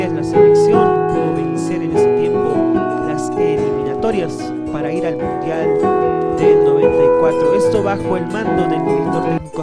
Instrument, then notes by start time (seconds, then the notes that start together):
nylon-string guitar
Already playing: A2 E3 F#4 A4
0.33 E3 G#4
0.74 F#4
1.14 E3 C#4
1.56 C#4
1.94 B2 G#4
2.34 F#4
2.54 E4
2.74 D#4 F#4
3.36 G#4
3.57 B2 F#4
3.98 D#4
4.39 D#4 F#4
4.80 B4
5.19 E2 E3 F#4
5.62 G#4
5.83 F#4
6.02 E3
6.42 G#4
6.82 B2 B4
7.23 B4
7.64 A2
8.04 B2
8.44 C#3 E3 C#4 E4 F#4
8.86 G#4
9.06 F#4
9.24 E3